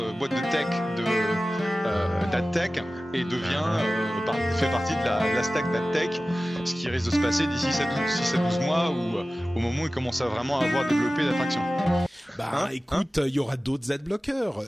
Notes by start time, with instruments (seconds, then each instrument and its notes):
Already playing: tanpura F2 C3 F3
0.05 tanpura C3
0.31 sitar C4
0.43 sitar A#3
0.67 tanpura F3
1.06 sitar A3
1.30 tanpura F3
1.59 sitar G3
1.90 tanpura F2
2.21 sitar F3
2.52 tanpura C3
3.15 tanpura F3
3.77 tanpura F3, sitar A3
4.33 sitar A#3
4.39 tanpura F2
4.61 sitar C4
4.91 sitar A#3
5.01 tanpura C3
5.20 sitar A3
5.63 tanpura F3
6.27 tanpura F3
6.88 tanpura F2
7.12 sitar D4
7.50 tanpura C3
7.62 sitar C4
7.74 sitar A#3
7.96 sitar A3
8.12 tanpura F3
8.17 sitar A#3
8.35 sitar F3
8.74 tanpura F3
9.37 tanpura F2
9.98 tanpura C3
10.59 tanpura F3, sitar D#4
10.89 sitar D4
11.22 tanpura F3
11.30 sitar C4
11.78 sitar G3
11.84 tanpura F2, sitar F3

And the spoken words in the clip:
euh, boîte de tech de euh, d'AdTech et devient Ah. euh, par- fait partie de la, la stack d'AdTech, ce qui risque de se passer d'ici à 12, 6 à 12 mois ou euh, au moment où il commence à vraiment avoir développé l'attraction. Bah Hein écoute, il y aura d'autres adblockers.